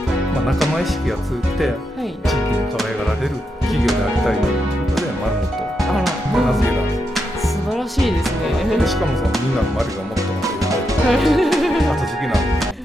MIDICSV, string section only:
0, 0, Header, 1, 2, 480
1, 0, Start_track
1, 0, Key_signature, 5, "minor"
1, 0, Tempo, 545455
1, 62, Time_signature, 4, 2, 24, 8
1, 11186, End_track
2, 0, Start_track
2, 0, Title_t, "String section"
2, 0, Program_c, 0, 48
2, 62, Note_on_c, 0, 61, 94
2, 64, Note_on_c, 0, 64, 85
2, 65, Note_on_c, 0, 66, 82
2, 68, Note_on_c, 0, 71, 94
2, 289, Note_off_c, 0, 61, 0
2, 290, Note_off_c, 0, 64, 0
2, 290, Note_off_c, 0, 66, 0
2, 291, Note_off_c, 0, 71, 0
2, 697, Note_on_c, 0, 61, 68
2, 698, Note_on_c, 0, 64, 65
2, 699, Note_on_c, 0, 66, 65
2, 701, Note_on_c, 0, 71, 70
2, 777, Note_off_c, 0, 61, 0
2, 777, Note_off_c, 0, 64, 0
2, 778, Note_off_c, 0, 66, 0
2, 779, Note_off_c, 0, 71, 0
2, 1259, Note_on_c, 0, 61, 75
2, 1260, Note_on_c, 0, 64, 66
2, 1262, Note_on_c, 0, 66, 68
2, 1264, Note_on_c, 0, 71, 83
2, 1411, Note_off_c, 0, 61, 0
2, 1411, Note_off_c, 0, 64, 0
2, 1412, Note_off_c, 0, 66, 0
2, 1413, Note_off_c, 0, 71, 0
2, 1977, Note_on_c, 0, 59, 85
2, 1980, Note_on_c, 0, 66, 82
2, 1982, Note_on_c, 0, 68, 88
2, 1983, Note_on_c, 0, 70, 99
2, 2206, Note_off_c, 0, 59, 0
2, 2207, Note_off_c, 0, 66, 0
2, 2208, Note_off_c, 0, 68, 0
2, 2209, Note_off_c, 0, 70, 0
2, 2614, Note_on_c, 0, 59, 71
2, 2617, Note_on_c, 0, 66, 67
2, 2618, Note_on_c, 0, 68, 63
2, 2619, Note_on_c, 0, 70, 76
2, 2695, Note_off_c, 0, 59, 0
2, 2697, Note_off_c, 0, 66, 0
2, 2697, Note_off_c, 0, 68, 0
2, 2698, Note_off_c, 0, 70, 0
2, 3177, Note_on_c, 0, 59, 77
2, 3180, Note_on_c, 0, 66, 73
2, 3182, Note_on_c, 0, 68, 76
2, 3183, Note_on_c, 0, 70, 88
2, 3329, Note_off_c, 0, 59, 0
2, 3331, Note_off_c, 0, 66, 0
2, 3332, Note_off_c, 0, 68, 0
2, 3332, Note_off_c, 0, 70, 0
2, 3578, Note_on_c, 0, 59, 69
2, 3579, Note_on_c, 0, 66, 72
2, 3581, Note_on_c, 0, 68, 69
2, 3582, Note_on_c, 0, 70, 84
2, 3657, Note_off_c, 0, 59, 0
2, 3658, Note_off_c, 0, 66, 0
2, 3659, Note_off_c, 0, 68, 0
2, 3659, Note_off_c, 0, 70, 0
2, 3816, Note_on_c, 0, 59, 70
2, 3817, Note_on_c, 0, 66, 68
2, 3820, Note_on_c, 0, 68, 70
2, 3820, Note_on_c, 0, 70, 74
2, 3887, Note_off_c, 0, 66, 0
2, 3896, Note_on_c, 0, 61, 88
2, 3897, Note_off_c, 0, 59, 0
2, 3898, Note_off_c, 0, 68, 0
2, 3898, Note_on_c, 0, 63, 84
2, 3898, Note_on_c, 0, 66, 90
2, 3899, Note_off_c, 0, 70, 0
2, 3902, Note_on_c, 0, 71, 98
2, 4125, Note_off_c, 0, 61, 0
2, 4126, Note_off_c, 0, 63, 0
2, 4126, Note_off_c, 0, 66, 0
2, 4128, Note_off_c, 0, 71, 0
2, 4534, Note_on_c, 0, 61, 69
2, 4536, Note_on_c, 0, 63, 62
2, 4537, Note_on_c, 0, 66, 64
2, 4539, Note_on_c, 0, 71, 82
2, 4615, Note_off_c, 0, 61, 0
2, 4617, Note_off_c, 0, 63, 0
2, 4617, Note_off_c, 0, 66, 0
2, 4618, Note_off_c, 0, 71, 0
2, 5095, Note_on_c, 0, 61, 84
2, 5097, Note_on_c, 0, 63, 71
2, 5099, Note_on_c, 0, 66, 74
2, 5099, Note_on_c, 0, 71, 81
2, 5248, Note_off_c, 0, 61, 0
2, 5249, Note_off_c, 0, 63, 0
2, 5250, Note_off_c, 0, 66, 0
2, 5251, Note_off_c, 0, 71, 0
2, 5817, Note_on_c, 0, 59, 89
2, 5818, Note_on_c, 0, 66, 86
2, 5821, Note_on_c, 0, 68, 89
2, 5822, Note_on_c, 0, 70, 104
2, 6046, Note_off_c, 0, 59, 0
2, 6046, Note_off_c, 0, 66, 0
2, 6048, Note_off_c, 0, 68, 0
2, 6049, Note_off_c, 0, 70, 0
2, 6452, Note_on_c, 0, 59, 66
2, 6454, Note_on_c, 0, 66, 64
2, 6455, Note_on_c, 0, 68, 67
2, 6458, Note_on_c, 0, 70, 80
2, 6535, Note_off_c, 0, 59, 0
2, 6535, Note_off_c, 0, 66, 0
2, 6536, Note_off_c, 0, 68, 0
2, 6537, Note_off_c, 0, 70, 0
2, 7020, Note_on_c, 0, 59, 75
2, 7021, Note_on_c, 0, 66, 74
2, 7024, Note_on_c, 0, 68, 69
2, 7024, Note_on_c, 0, 70, 92
2, 7171, Note_off_c, 0, 59, 0
2, 7171, Note_off_c, 0, 66, 0
2, 7173, Note_off_c, 0, 68, 0
2, 7173, Note_off_c, 0, 70, 0
2, 7417, Note_on_c, 0, 59, 75
2, 7419, Note_on_c, 0, 66, 75
2, 7421, Note_on_c, 0, 68, 68
2, 7423, Note_on_c, 0, 70, 81
2, 7497, Note_off_c, 0, 59, 0
2, 7498, Note_off_c, 0, 66, 0
2, 7499, Note_off_c, 0, 68, 0
2, 7500, Note_off_c, 0, 70, 0
2, 7657, Note_on_c, 0, 59, 71
2, 7658, Note_on_c, 0, 66, 71
2, 7659, Note_on_c, 0, 68, 70
2, 7662, Note_on_c, 0, 70, 87
2, 7727, Note_off_c, 0, 66, 0
2, 7734, Note_on_c, 0, 61, 92
2, 7737, Note_off_c, 0, 59, 0
2, 7737, Note_on_c, 0, 64, 85
2, 7738, Note_off_c, 0, 68, 0
2, 7738, Note_on_c, 0, 66, 88
2, 7740, Note_off_c, 0, 70, 0
2, 7741, Note_on_c, 0, 71, 102
2, 7965, Note_off_c, 0, 61, 0
2, 7966, Note_off_c, 0, 64, 0
2, 7967, Note_off_c, 0, 66, 0
2, 7968, Note_off_c, 0, 71, 0
2, 8373, Note_on_c, 0, 61, 75
2, 8375, Note_on_c, 0, 64, 66
2, 8377, Note_on_c, 0, 66, 69
2, 8379, Note_on_c, 0, 71, 87
2, 8455, Note_off_c, 0, 61, 0
2, 8456, Note_off_c, 0, 64, 0
2, 8457, Note_off_c, 0, 66, 0
2, 8458, Note_off_c, 0, 71, 0
2, 8937, Note_on_c, 0, 61, 83
2, 8938, Note_on_c, 0, 64, 72
2, 8941, Note_on_c, 0, 66, 71
2, 8942, Note_on_c, 0, 71, 91
2, 9089, Note_off_c, 0, 61, 0
2, 9090, Note_off_c, 0, 64, 0
2, 9091, Note_off_c, 0, 66, 0
2, 9092, Note_off_c, 0, 71, 0
2, 9417, Note_on_c, 0, 61, 72
2, 9418, Note_on_c, 0, 64, 73
2, 9420, Note_on_c, 0, 66, 72
2, 9423, Note_on_c, 0, 71, 89
2, 9569, Note_off_c, 0, 61, 0
2, 9570, Note_off_c, 0, 64, 0
2, 9571, Note_off_c, 0, 66, 0
2, 9572, Note_off_c, 0, 71, 0
2, 9657, Note_on_c, 0, 59, 93
2, 9659, Note_on_c, 0, 66, 85
2, 9661, Note_on_c, 0, 68, 87
2, 9662, Note_on_c, 0, 70, 96
2, 9886, Note_off_c, 0, 59, 0
2, 9887, Note_off_c, 0, 66, 0
2, 9888, Note_off_c, 0, 68, 0
2, 9889, Note_off_c, 0, 70, 0
2, 10294, Note_on_c, 0, 59, 69
2, 10296, Note_on_c, 0, 66, 67
2, 10298, Note_on_c, 0, 68, 67
2, 10299, Note_on_c, 0, 70, 81
2, 10375, Note_off_c, 0, 59, 0
2, 10376, Note_off_c, 0, 66, 0
2, 10378, Note_off_c, 0, 68, 0
2, 10378, Note_off_c, 0, 70, 0
2, 10858, Note_on_c, 0, 59, 85
2, 10859, Note_on_c, 0, 66, 70
2, 10862, Note_on_c, 0, 68, 74
2, 10863, Note_on_c, 0, 70, 87
2, 11010, Note_off_c, 0, 59, 0
2, 11010, Note_off_c, 0, 66, 0
2, 11012, Note_off_c, 0, 68, 0
2, 11013, Note_off_c, 0, 70, 0
2, 11186, End_track
0, 0, End_of_file